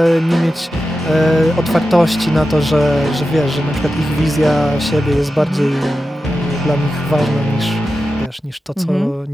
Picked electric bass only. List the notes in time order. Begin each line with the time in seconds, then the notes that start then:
0.73 F1
1.67 A1
2.37 D1
3.05 F1
3.74 D1
4.18 D2
4.43 D1
4.87 D1
6.25 F1
7.18 A1
7.87 D1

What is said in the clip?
nie mieć e, otwartości na to, że, że wiesz, że na przykład ich wizja siebie jest bardziej e, dla nich ważna niż, wiesz, niż, to, co, Mhm.